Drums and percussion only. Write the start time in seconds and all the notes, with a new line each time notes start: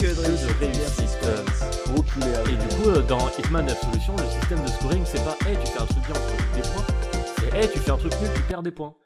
0.00 kick, closed hi-hat, crash, shaker
0.25 open hi-hat, ride, shaker
0.38 closed hi-hat, shaker
0.49 kick, clap, closed hi-hat, shaker
0.63 shaker
0.74 open hi-hat, ride, shaker
0.87 closed hi-hat, shaker
0.98 kick, closed hi-hat, shaker
1.12 closed hi-hat, shaker
1.23 open hi-hat, ride, shaker
1.37 closed hi-hat, shaker
1.48 kick, clap, closed hi-hat, shaker
1.61 closed hi-hat
1.72 open hi-hat, ride, shaker
1.86 closed hi-hat, shaker
1.97 kick, closed hi-hat, shaker
2.11 clap
2.21 open hi-hat, ride, shaker
2.35 cross-stick, closed hi-hat, shaker
2.46 kick, clap, closed hi-hat, shaker
2.60 shaker
2.70 open hi-hat, ride, shaker
2.84 closed hi-hat, shaker
2.95 kick, closed hi-hat, shaker
3.08 cross-stick, closed hi-hat, shaker
3.20 open hi-hat, ride, shaker
3.33 closed hi-hat, shaker
3.44 kick, clap, closed hi-hat, shaker
3.58 closed hi-hat
3.69 open hi-hat, ride, shaker
3.82 closed hi-hat, shaker
3.93 kick, closed hi-hat, shaker
4.18 open hi-hat, ride, shaker
4.31 closed hi-hat, shaker
4.43 kick, clap, closed hi-hat, shaker
4.57 shaker
4.67 open hi-hat, ride, shaker
4.81 closed hi-hat, shaker
4.92 kick, closed hi-hat, shaker
5.05 closed hi-hat, shaker
5.16 open hi-hat, ride, shaker
5.30 closed hi-hat, shaker
5.41 kick, clap, closed hi-hat, shaker
5.55 closed hi-hat
5.66 open hi-hat, ride, shaker
5.79 closed hi-hat, shaker
5.90 kick, closed hi-hat, shaker
6.04 clap, closed hi-hat
6.15 open hi-hat, ride, shaker
6.28 cross-stick, closed hi-hat, shaker
6.39 kick, clap, closed hi-hat, shaker
6.54 shaker
6.64 open hi-hat, ride, shaker
6.77 closed hi-hat, shaker
6.89 kick, closed hi-hat, shaker
7.02 cross-stick, closed hi-hat, shaker
7.13 open hi-hat, ride, shaker
7.27 closed hi-hat, shaker
7.38 kick, clap, closed hi-hat, shaker
7.51 closed hi-hat
7.62 open hi-hat, ride, shaker
7.76 closed hi-hat, shaker
7.87 kick, closed hi-hat, shaker
8.12 open hi-hat, ride, shaker
8.25 closed hi-hat, shaker
8.36 kick, clap, closed hi-hat, shaker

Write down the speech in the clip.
Que de réussite. Merci Square Enix. Oh, qu'il est amer. Et du coup, dans Hitman Absolution, le système de scoring, c'est pas hey, tu fais un truc bien, on te rajoute des points. C'est hey, tu fais un truc nul, tu perds des points.